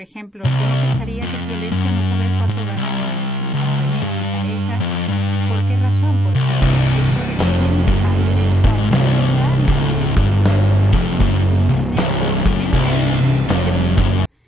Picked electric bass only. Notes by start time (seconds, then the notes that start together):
6.62 C1
7.11 C1
7.39 F1
7.88 F#1
8.64 G#1
8.91 C1
9.68 C#1
10.17 G1
10.93 F1
11.20 F#1
11.69 C1
11.96 C1
12.45 F#1
12.72 C1
13.20 C1
13.48 F1
13.98 F#1